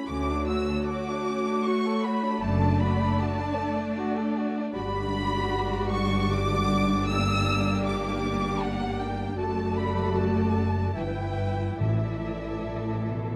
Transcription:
0.07 cello section D2, double bass section D2, viola section A3 F#4, violin section C#4 C#5 D6
0.29 violin section D4
0.47 violin section F#4 E6
0.69 violin section A4
0.87 violin section F#4 D6
1.08 violin section D4
1.28 violin section C#4
1.47 violin section D4
1.64 violin section F#4 C#6
1.85 violin section A4
2.02 violin section F#4 B5
2.23 violin section D4
2.42 double bass section F#1, cello section F#2, violin section A3 D5 A5, viola section D4
2.62 violin section D4
2.80 violin section F#4 B5
3.00 violin section A4
3.19 violin section F#4 A5
3.37 violin section D4
3.57 violin section A3
3.77 violin section D4
3.97 violin section F#4
4.17 violin section A4
4.37 violin section F#4
4.57 violin section D4
4.74 double bass section G1, cello section G2, viola section G3 D4, violin section F#4 D5 B5
5.92 violin section C#6
6.30 violin section D6
7.07 viola section A#3, violin section G4 E6
7.86 violin section D6
8.62 violin section F#5
9.00 violin section G5
9.37 double bass section F#1, cello section F#2, viola section A3 F#4, violin section A4 D5 A5
9.77 violin section B5
10.15 violin section A5
10.96 double bass section G1, cello section G2, viola section E3 E4, violin section B4 E5 G5
11.80 double bass section A1, timpani A2, cello section A2, violin section A4 D5 E5
12.67 cello section A2
13.10 cello section B2

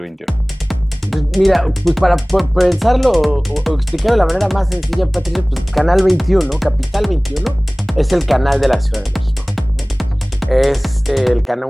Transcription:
0.28 kick, closed hi-hat
0.39 analog synth bass G#1
0.49 analog synth bass G#1, closed hi-hat
0.60 analog synth bass G#1, closed hi-hat
0.70 kick, closed hi-hat
0.82 analog synth bass G#1
0.91 analog synth bass G#1, closed hi-hat
1.03 analog synth bass G#2, closed hi-hat
1.13 kick, closed hi-hat
1.24 analog synth bass G#1
1.34 analog synth bass G#1, closed hi-hat
1.45 analog synth bass G#1, closed hi-hat
1.55 kick, closed hi-hat
1.66 analog synth bass G#2
1.76 analog synth bass G#2, closed hi-hat
1.87 analog synth bass G#1, closed hi-hat
1.97 kick, closed hi-hat
2.08 analog synth bass G#1
2.18 analog synth bass G#1, closed hi-hat
2.29 analog synth bass G#1, closed hi-hat
2.39 kick, closed hi-hat
2.50 analog synth bass G#1
2.60 analog synth bass G#1, closed hi-hat
2.72 analog synth bass G#2, closed hi-hat
2.82 kick, closed hi-hat
2.93 analog synth bass G#1
3.03 analog synth bass G#1, closed hi-hat
3.14 analog synth bass G#1, closed hi-hat
3.24 kick, closed hi-hat
3.35 analog synth bass G#2
3.45 analog synth bass G#2, closed hi-hat
3.56 analog synth bass G#1, closed hi-hat
3.66 kick, closed hi-hat
3.77 analog synth bass G#1
3.87 analog synth bass G#1, closed hi-hat
3.98 analog synth bass G#1, closed hi-hat
4.08 kick, closed hi-hat
4.19 analog synth bass G#1
4.29 analog synth bass G#1, closed hi-hat
4.41 analog synth bass G#2, closed hi-hat
4.51 kick, closed hi-hat
4.62 analog synth bass G#1
4.72 analog synth bass G#1, closed hi-hat
4.83 analog synth bass G#1, closed hi-hat
4.93 kick, closed hi-hat
5.04 analog synth bass G#2
5.14 analog synth bass G#2, closed hi-hat
5.25 analog synth bass G#1, closed hi-hat
5.35 kick, closed hi-hat
5.46 analog synth bass G#1
5.56 analog synth bass G#1, kick, closed hi-hat
5.67 analog synth bass G#1, closed hi-hat
5.77 kick, closed hi-hat
5.88 analog synth bass G#1
5.99 analog synth bass G#1, closed hi-hat
6.10 analog synth bass G#2, closed hi-hat
6.20 kick, closed hi-hat
6.31 analog synth bass G#1
6.41 analog synth bass G#1, closed hi-hat
6.52 analog synth bass G#1, closed hi-hat
6.62 kick, closed hi-hat
6.73 analog synth bass G#1
6.83 analog synth bass G#1, closed hi-hat
6.94 analog synth bass G#1, closed hi-hat
7.04 kick, closed hi-hat
7.15 analog synth bass G#1
7.25 analog synth bass G#1, closed hi-hat
7.36 analog synth bass G#1, closed hi-hat
7.46 kick, closed hi-hat
7.57 analog synth bass G#1
7.67 analog synth bass G#1, closed hi-hat
7.79 analog synth bass G#2, closed hi-hat
7.89 kick, closed hi-hat
8.00 analog synth bass G#1
8.10 analog synth bass G#1, closed hi-hat
8.21 analog synth bass G#1, closed hi-hat
8.31 kick, closed hi-hat
8.42 analog synth bass G#2
8.52 analog synth bass G#2, closed hi-hat
8.63 analog synth bass G#1, closed hi-hat
8.73 kick, closed hi-hat
8.84 analog synth bass G#1
8.94 analog synth bass G#1, closed hi-hat
9.05 analog synth bass G#1, closed hi-hat
9.15 kick, closed hi-hat
9.26 analog synth bass G#1
9.36 analog synth bass G#1, closed hi-hat
9.47 analog synth bass G#2, closed hi-hat
9.58 kick, closed hi-hat
9.69 analog synth bass G#1
9.79 analog synth bass G#1, closed hi-hat
9.90 analog synth bass G#1, closed hi-hat
10.00 kick, closed hi-hat
10.11 analog synth bass G#2
10.21 analog synth bass G#2, closed hi-hat
10.32 analog synth bass G#1, closed hi-hat
10.42 kick, closed hi-hat
10.53 analog synth bass G#1
10.63 analog synth bass G#1, closed hi-hat
10.74 analog synth bass G#1, closed hi-hat
10.84 kick, closed hi-hat
10.95 analog synth bass G#1
11.05 analog synth bass G#1, closed hi-hat
11.17 analog synth bass G#2, closed hi-hat
11.27 kick, closed hi-hat
11.38 analog synth bass G#1

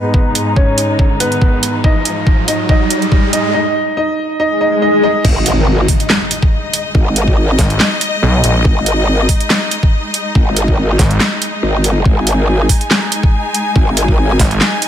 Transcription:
Already playing: string section G#2 G#3 D#4, grand piano B3 B4, riser
0.14 kick
0.35 closed hi-hat
0.56 grand piano C#4 C#5, kick
0.78 closed hi-hat
0.99 kick
1.20 grand piano B3 B4, closed hi-hat
1.32 closed hi-hat
1.42 kick
1.63 closed hi-hat
1.84 grand piano D#4 D#5, kick
2.05 closed hi-hat
2.27 kick
2.48 grand piano D#4 D#5, closed hi-hat
2.69 grand piano D#4 D#5, kick
2.90 closed hi-hat
3.02 closed hi-hat
3.12 kick
3.33 grand piano D#4 D#5, closed hi-hat
3.54 grand piano D#4 D#5
3.97 grand piano D#4 D#5
4.39 grand piano D#4 D#5, swell
4.61 grand piano D#4 D#5
4.82 grand piano D#4 D#5
5.03 grand piano D#4 D#5
5.25 wobble bass G#1, string section G#3 D#4 D#5, kick, crash, impact
5.46 closed hi-hat
5.88 kick, open hi-hat
6.00 closed hi-hat
6.10 snare, clap
6.31 closed hi-hat
6.43 kick
6.73 closed hi-hat
6.95 wobble bass G#1, kick
7.16 closed hi-hat
7.28 kick
7.59 detuned saw bass G#1, kick, snare, open hi-hat
7.70 closed hi-hat
7.80 snare, clap
8.01 closed hi-hat
8.22 detuned saw bass B1
8.44 detuned saw bass A#1, closed hi-hat
8.65 wobble bass G#1, kick
8.86 closed hi-hat
9.29 kick, open hi-hat
9.40 closed hi-hat
9.50 snare, clap
9.71 closed hi-hat
9.83 kick
10.14 closed hi-hat
10.35 wobble bass G#1, kick
10.56 closed hi-hat
10.68 kick
10.99 detuned saw bass G#1, kick, snare, open hi-hat
11.11 closed hi-hat
11.20 snare, clap
11.42 closed hi-hat
11.63 wobble bass G#1
11.84 closed hi-hat
12.05 wobble bass G#1, string section G#5, kick
12.27 closed hi-hat
12.69 kick, open hi-hat
12.81 closed hi-hat
12.91 snare, clap
13.12 closed hi-hat
13.23 kick
13.54 closed hi-hat
13.76 wobble bass G#1, kick
13.97 closed hi-hat
14.08 kick
14.39 detuned saw bass G#1, kick, snare, open hi-hat
14.51 closed hi-hat
14.61 snare, clap
14.82 closed hi-hat

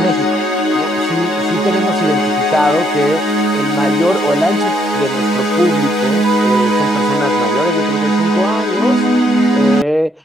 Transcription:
Already playing: ambient pad G#3 D#4 G#4 C#5 F#5, vibraphone F#4
0.59 vibraphone D#4
3.97 ambient pad B4
4.61 vibraphone G#5
6.24 vibraphone B5
8.77 vibraphone B3

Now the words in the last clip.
México. ¿no? Sí, sí tenemos identificado que el mayor o el ancho de nuestro público eh, son personas mayores de 35 años, eh,